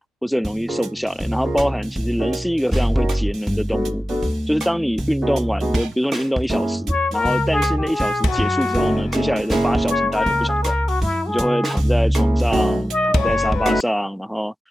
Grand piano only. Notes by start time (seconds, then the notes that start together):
0.68 C#4 F4 G#4 A#4
1.45 C#4 F4 G#4 A#4
2.20 C#4 D#4 F#4 A#4
2.97 C#4 D#4 F#4 A#4
3.72 B3 D4 F#4 A4
4.09 B3 D4 F#4 A4
5.22 B3 D#4 F#4 G#4
5.61 B3 D#4 F#4 G#4
6.50 A#3 C#4 E4 G#4
8.76 A3 C#4 D#4 F#4
9.14 A3 C#4 D#4 G#4
9.51 A#3 C#4 E4 G#4
12.15 A#3 C#4 E4 G#4
12.51 A3 C#4 D#4 F#4
13.65 A3 C#4 D#4 F#4